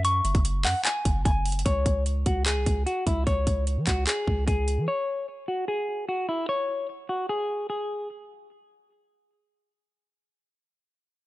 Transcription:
<<
  \new Staff \with { instrumentName = "Clean electric guitar" } { \time 4/4 \key cis \minor \tempo 4 = 149 cis'''4 r8 fis''8 gis''4 gis''4 | cis''4 r8 fis'8 gis'4 fis'8 e'8 | cis''4 r8 fis'8 gis'4 gis'4 | cis''4 r8 fis'8 gis'4 fis'8 e'8 |
cis''4 r8 fis'8 gis'4 gis'4 | r1 | r1 | }
  \new Staff \with { instrumentName = "808-style bass" } { \clef bass \time 4/4 \key cis \minor fis,8 fis,,16 fis,,8. fis,16 r8. fis,,8 fis,,4 | cis,8 cis,4 cis,8. bis,,16 cis,8 r8 cis,8 | cis,8 cis,8. e16 cis,8 r8 cis,8 cis,8. e16 | r1 |
r1 | r1 | r1 | }
  \new DrumStaff \with { instrumentName = "Drums" } \drummode { \time 4/4 hh8 hh16 <hh bd>16 hh8 <hc hho>8 <hc hh>8 <hh bd>8 \tuplet 3/2 { <hh bd>16 r16 r16 <hh hho>16 hh16 hh16 } | <hh bd>8 <hh bd>8 hh8 <hh bd>8 <hc hh>8 <hh bd>8 hh8 <hh bd>8 | <hh bd>8 <hh bd>8 hh8 <hc hh bd>8 <hc hh>8 bd8 <hh bd>8 hh8 | r4 r4 r4 r4 |
r4 r4 r4 r4 | r4 r4 r4 r4 | r4 r4 r4 r4 | }
>>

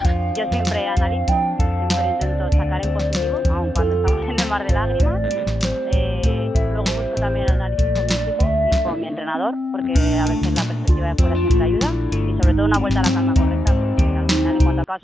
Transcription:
<<
  \new Staff \with { instrumentName = "Soft synth lead" } { \time 4/4 \key bes \lydian \tempo 4 = 97 f''8 f''4. g''8 f''8 f''8 d''8 | d''4 c''4 a'4 r8 c''8 | d''4 c''4 a'4 c''4 | d''4. e''4. c'4 |
d'4 r8 f'8 f'4 e'4 | ees'8 c'2 r8 ees'4 | }
  \new Staff \with { instrumentName = "Clean electric guitar" } { \time 4/4 \key bes \lydian f8 c'8 d'8 c'8 d'8 a'8 c'8 d'8 | d8 c'8 f'8 c'8 f'8 g'16 a'16 c'8 f'8 | a,8 g8 c'8 g8 c'8 e'8 g8 c'8 | bes,8 a8 d'8 a8 r2 |
bes,8 a8 d'4 c'16 d'16 a8 d'8 a8 | aes,8 g8 c'8 ees'8 c'8 g8 c'8 g8 | }
  \new Staff \with { instrumentName = "Fingered electric bass" } { \clef bass \time 4/4 \key bes \lydian f,8 r16 f,8 r16 f,8 f8 f,4 des,8 | d,8 d,4 e,8 f,8 d,4 aes,,8 | a,,8 r16 a,,8 r16 a,,8 a,8 a,,4 a,,8 | bes,,8 bes,,4 d,8 r2 |
bes,,8. d,16 bes,8 d,8 f,8 a,,8 bes,,8 g,,8 | aes,,8. aes,,16 aes,8 ees,8 aes,8 ees,4 c,8 | }
  \new DrumStaff \with { instrumentName = "Drums" } \drummode { \time 4/4 <hh bd>8 hh16 sn16 <hh sn>8 <hh bd>8 <hh bd>8 <hh bd>8 <hh sn>8 hh8 | <hh bd>8 hh16 sn16 <hh sn>8 <hh bd>8 <hh bd>8 <hh bd>8 <hh sn>8 <hh bd>8 | <hh bd>8 hh16 sn16 <hh sn>8 <hh bd>8 <hh bd>8 <hh bd>8 <hh sn>8 hh8 | <hh bd>8 <hh bd>16 sn16 <hh sn>8 <hh bd>8 <bd sn>4 r4 |
<cymc hh bd>8 hh16 sn16 <hh sn>8 <hh bd>8 <hh bd>8 <hh bd>8 <hh sn>8 hh8 | <hh bd>8 hh16 sn16 <hh sn>8 <hh bd>8 <hh bd>8 <hh bd>8 <hh sn>8 <hh bd>8 | }
>>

